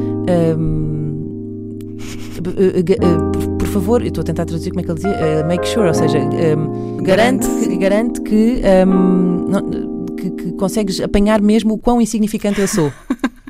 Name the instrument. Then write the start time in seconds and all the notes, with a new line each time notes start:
tine electric piano
Already playing: G#2 A#3 C4 D#4 G4
2.98 F2 G#3 C4
3.02 D#4 G4
5.04 F5
5.22 C5 D#5
5.58 G#4 C5
5.79 F4 G#4
5.92 A#2 G#3 C4
5.96 D4 F4
7.39 A#3 C4 D4
7.44 G4
7.49 D#4
8.87 A#3 C4 C#4
8.92 G4
8.96 D#4